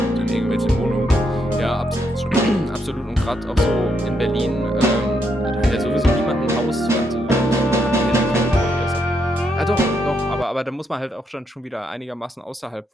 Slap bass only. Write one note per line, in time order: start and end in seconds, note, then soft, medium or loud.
0.00 0.65 A#1 medium
0.69 1.07 E1 medium
1.10 2.34 F1 medium
2.34 3.13 G1 medium
3.16 3.54 A1 medium
3.57 4.81 A#1 medium
4.81 5.60 C2 medium
5.63 6.02 D2 medium
6.05 7.25 D#2 medium
7.29 8.08 C2 medium
8.12 8.50 E1 medium
8.53 9.73 F1 medium
9.78 10.42 G1 medium